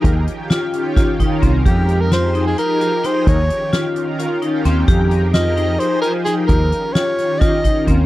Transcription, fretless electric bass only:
\new Staff \with { instrumentName = "Fretless electric bass" } { \clef bass \time 7/8 \key f \minor \tempo 4 = 130 ees,8 r2 r8 c,8 | f,2 r4. | ees,8 r2 r8 ees,8 | f,2 r4. |
ees,8 r2 r8 ees,8 | }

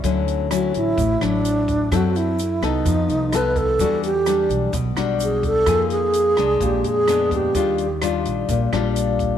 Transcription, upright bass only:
\new Staff \with { instrumentName = "Upright bass" } { \clef bass \time 4/4 \key e \dorian \tempo 4 = 128 d,4. a,,8 a,,8 a,,4. | fis,4. c,8 f,8 c,4. | e,4. b,,8 b,,8 b,,4. | f,4. c,8 bes,,8 f,4. |
ees,4. bes,,8 bes,,8 bes,,4. | }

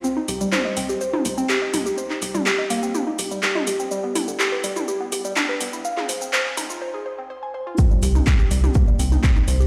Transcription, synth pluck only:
\new Staff \with { instrumentName = "Synth pluck" } { \time 4/4 \key c \minor \tempo 4 = 124 c'16 ees'16 g'16 g16 c''16 ees''16 c'16 g'16 c''16 ees'16 c''16 c'16 g'16 ees''16 ees'16 g'16 | c''16 ees'16 g'16 g16 g'16 ees''16 bes16 c'16 g'16 ees'16 g'16 g16 g'16 ees''16 g'16 c'16 | g16 b16 e'16 d16 g'16 b'16 g16 e'16 g'16 b16 g'16 g16 d'16 b'16 b16 e'16 | f''16 aes'16 c''16 c'16 c''16 aes''16 ees'16 f'16 c''16 aes'16 c''16 c'16 c''16 aes''16 c''16 f'16 |
c'16 g16 g'16 ees'16 c'16 g'16 g16 g'16 bes16 g16 c'16 ees'16 c'16 ees'16 c''16 g'16 | }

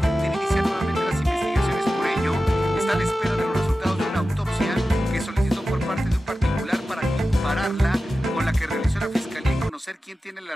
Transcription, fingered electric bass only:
\new Staff \with { instrumentName = "Fingered electric bass" } { \clef bass \time 4/4 \key a \minor \tempo 4 = 99 d,8 r16 e,16 r16 e,16 r16 d,16 r8 c,16 r8. e,16 fis,,16 | g,,8 r16 a,,16 r16 a,,16 r16 g,,16 r16 g,16 r16 g,16 g,,16 a,,16 r16 b,,16 | a,,8 r16 c,16 r16 c,16 r16 a,,16 r8 g,,16 r8. c,16 gis,,16 | a,,8 r16 c,16 r16 c,16 r16 a,,16 r8 g,,16 r8. c,16 gis,,16 | }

